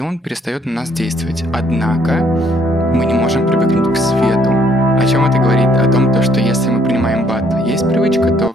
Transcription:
0.59 3.76 E2 soft
0.59 6.96 G3 medium
0.59 3.76 B3 medium
0.59 6.96 E4 medium
0.59 6.96 E5 medium
2.20 4.56 F#5 soft
3.80 6.81 C2 soft
3.80 7.00 C4 medium
4.21 6.57 A5 soft
5.40 6.96 F#4 soft
5.40 6.97 F#5 soft
7.00 7.08 E2 soft
7.00 8.48 G3 medium
7.00 8.48 B3 medium
7.00 8.48 G4 medium
7.00 8.48 E5 medium
7.41 7.49 E2 soft
7.80 7.88 E2 soft
7.80 8.48 B3 soft
7.80 8.48 B4 soft
8.20 8.28 E2 soft

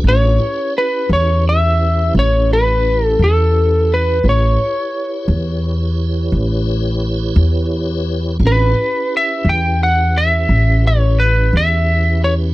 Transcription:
0.04 0.37 A1 medium
0.04 0.40 D4 soft
0.04 0.41 F4 soft
0.04 0.41 G#4 soft
0.04 0.39 B4 soft
0.08 0.73 C#5 medium
0.39 4.19 C#4 medium
0.39 4.19 E4 medium
0.39 4.19 G4 medium
0.39 4.19 B4 medium
0.78 1.09 B4 medium
1.09 2.10 E2 medium
1.09 1.44 C#5 medium
1.49 2.13 E5 medium
2.14 3.15 A1 medium
2.19 2.53 C#5 medium
2.53 3.05 B4 medium
3.05 3.23 A4 medium
3.19 4.20 E2 medium
3.24 3.93 A4 medium
3.94 4.27 B4 medium
4.23 4.56 A1 medium
4.23 8.37 E4 medium
4.23 8.37 G4 medium
4.23 8.38 B4 medium
4.23 8.37 C#5 medium
4.29 6.31 C#5 medium
5.28 6.28 E2 medium
6.32 7.32 A1 medium
7.36 8.37 E2 medium
8.39 8.72 A1 medium
8.39 8.75 C4 medium
8.39 8.75 D4 medium
8.39 8.75 F4 medium
8.39 8.76 G#4 medium
8.47 9.15 B4 medium
8.74 12.53 C#4 medium
8.74 12.53 E4 medium
8.74 12.53 G4 medium
8.74 12.53 B4 medium
9.17 9.49 E5 medium
9.45 10.45 E2 medium
9.49 9.83 G5 medium
9.83 10.17 F#5 medium
10.18 10.87 E5 medium
10.49 11.49 A1 medium
10.87 11.18 C#5 medium
11.20 11.55 B4 medium
11.53 12.53 E2 medium
11.53 12.21 E5 medium
12.24 12.34 C#5 medium

